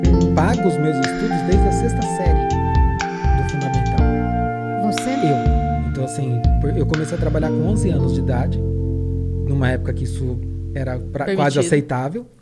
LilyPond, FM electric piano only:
\new Staff \with { instrumentName = "FM electric piano" } { \time 4/4 \key f \major \tempo 4 = 61 <e f c' aes' a'>4~ <e f c' aes' a'>16 r16 <f c' e' g'>4. r4 | <bes, bes d' a'>4. r2 <bes, bes d' bes'>8 | <f c' e' a'>1 | }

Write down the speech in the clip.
pago os meus estudos desde a sexta série do fundamental. Você? Eu. Então, assim, eu comecei a trabalhar com 11 anos de idade. numa época que isso era pra- quase aceitável.